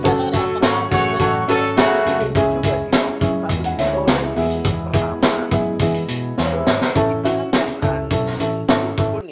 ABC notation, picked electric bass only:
X:1
M:4/4
L:1/16
Q:1/4=104
K:A
V:1 name="Picked electric bass" clef=bass
F,,,4 G,,,2 A,,,2 A,,,2 G,,,3 z F,,, =C,, | C,,4 z2 F,,2 E,,2 D,,2 C,,2 E,,2 | E,,4 z2 F,,2 E,2 B,,2 E,,2 G,,, z | A,,,4 z2 C,,2 B,,,2 A,,,2 G,,,2 G,,,2 |]